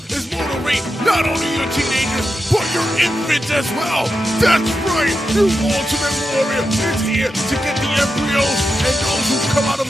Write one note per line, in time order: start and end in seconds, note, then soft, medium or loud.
0.39 0.54 E2 medium
0.39 0.54 B2 loud
0.39 0.60 G4 loud
0.39 0.60 B4 medium
0.39 0.60 E5 loud
0.56 0.80 E2 medium
0.56 0.80 B2 medium
0.65 0.88 G4 medium
0.65 0.87 B4 medium
0.65 0.88 E5 loud
0.85 1.00 E2 medium
0.85 0.99 B2 medium
0.95 1.17 G4 medium
0.95 1.18 B4 medium
0.95 1.18 E5 medium
0.99 1.58 E3 medium
0.99 1.58 B3 medium
0.99 1.59 E4 loud
1.25 1.47 G4 medium
1.25 1.48 B4 medium
1.25 1.48 E5 medium
1.56 1.87 E2 loud
1.56 1.87 B2 loud
1.56 1.88 E3 medium
1.56 1.78 G4 medium
1.56 1.78 B4 medium
1.56 1.78 E5 medium
1.85 2.07 G4 medium
1.85 2.07 B4 medium
1.85 2.08 E5 medium
1.89 2.04 E2 medium
1.89 2.03 B2 medium
2.03 2.18 D3 medium
2.03 2.18 A3 medium
2.16 2.42 E2 medium
2.16 2.42 B2 medium
2.16 2.37 G4 loud
2.16 2.37 B4 medium
2.16 2.37 E5 loud
2.44 2.66 G4 medium
2.44 2.67 B4 medium
2.44 2.67 E5 medium
2.61 2.90 E2 medium
2.61 2.90 B2 medium
2.61 2.91 E3 medium
2.74 2.96 G4 loud
2.74 2.96 B4 medium
2.74 2.96 E5 loud
2.91 3.07 E2 medium
2.91 3.05 B2 medium
3.02 3.21 A2 medium
3.02 3.25 G4 loud
3.02 3.26 B4 loud
3.02 3.26 E5 loud
3.07 3.21 E3 loud
3.22 3.46 E2 medium
3.22 3.47 B2 medium
3.30 3.54 G4 medium
3.30 3.53 B4 medium
3.30 3.54 D5 medium
3.53 3.65 E2 medium
3.53 3.66 B2 medium
3.61 3.84 G4 medium
3.61 3.84 B4 medium
3.61 3.85 G5 medium
3.66 3.81 E2 medium
3.66 3.81 B2 medium
3.82 4.05 E2 medium
3.82 4.06 B2 medium
3.90 4.08 G4 medium
3.90 4.08 B4 medium
3.90 4.04 E5 medium
4.04 4.43 E4 medium
4.04 4.43 A4 medium
4.04 4.44 E5 medium
4.11 4.69 A2 medium
4.11 4.70 E3 loud
4.11 4.70 A3 medium
4.48 4.67 E4 loud
4.48 4.67 A4 medium
4.48 4.64 E5 loud
4.64 5.03 G4 medium
4.64 5.03 B4 medium
4.64 5.04 E5 medium
4.70 5.14 E2 medium
4.70 5.14 B2 medium
4.70 5.14 E3 medium
5.09 5.32 D4 loud
5.09 5.32 A4 medium
5.09 5.33 D5 loud
5.14 5.28 D3 medium
5.14 5.28 A3 loud
5.29 5.53 D3 medium
5.29 5.53 A3 medium
5.38 5.61 D4 loud
5.38 5.61 A4 loud
5.38 5.62 E5 loud
5.58 5.74 D3 medium
5.58 5.71 A3 medium
5.70 5.92 D4 medium
5.70 6.32 D4 medium
5.70 5.92 A4 medium
5.70 6.32 A4 medium
5.70 5.92 D5 medium
5.70 6.32 D5 medium
6.00 6.22 D4 medium
6.00 6.22 A4 medium
6.00 6.23 D5 loud
6.31 6.61 D3 medium
6.31 6.61 A3 loud
6.31 6.63 D4 loud
6.31 6.54 D4 medium
6.31 6.53 A4 medium
6.31 6.54 D5 medium
6.62 6.77 D3 medium
6.62 6.78 A3 medium
6.62 6.83 D4 medium
6.62 6.84 A4 medium
6.62 6.84 D5 medium
6.77 6.92 C3 medium
6.77 6.93 G3 medium
6.91 7.18 D3 medium
6.91 7.12 D4 loud
6.91 7.12 A4 medium
6.91 7.12 D5 loud
6.95 7.18 A3 medium
7.21 7.42 D4 medium
7.21 7.42 A4 medium
7.21 7.42 D5 medium
7.37 7.51 D3 medium
7.37 7.52 A3 medium
7.49 7.81 C3 medium
7.49 7.81 G3 medium
7.49 7.71 D4 loud
7.49 7.71 A4 medium
7.49 7.72 D5 loud
7.54 7.82 C4 loud
7.78 8.41 D3 medium
7.78 8.00 D4 loud
7.78 8.01 A4 medium
7.78 8.01 B4 loud
7.83 8.41 A3 medium
7.83 8.41 D4 loud
8.09 8.31 D4 medium
8.09 8.31 A4 medium
8.09 8.31 B4 medium
8.39 8.70 G3 medium
8.39 8.61 D4 medium
8.39 8.71 D4 medium
8.39 8.71 G4 medium
8.39 8.61 A4 medium
8.39 8.61 D5 medium
8.68 8.85 D3 medium
8.68 8.83 A3 medium
8.68 8.90 D4 medium
8.68 8.91 A4 medium
8.68 8.91 D5 medium
8.83 8.99 G3 medium
8.83 8.99 D4 loud
8.99 9.14 C3 medium
8.99 9.15 G3 loud
8.99 9.21 D4 medium
8.99 9.22 A4 medium
9.03 9.22 C5 medium
9.14 9.29 D3 medium
9.14 9.30 A3 medium
9.29 9.44 C3 medium
9.29 9.45 G3 medium
9.29 9.51 D4 loud
9.29 9.51 A4 medium
9.29 9.51 D5 loud
9.44 9.72 D3 medium
9.44 9.72 A3 medium
9.44 9.72 D4 medium
9.59 9.72 D4 medium
9.59 9.72 A4 medium
9.59 9.72 C5 medium